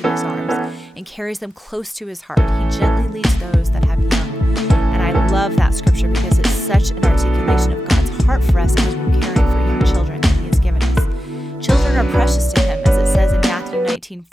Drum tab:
CC |----------------|----------------|----------------|----------------|
HH |----------------|----------------|x---x---x---x---|x---x---x---x---|
SD |----------------|------o-----o--o|----------o-o---|------o-----o--o|
BD |----------------|o-----o-o-o-----|o-----o-o--o--o-|o-----o-o-o-----|

CC |----------------|x---------------|
HH |x---x---x-------|x---x---x---x---|
SD |------o---or----|------o-----o--o|
BD |o--o--o-o--o----|o-----o-o-o-----|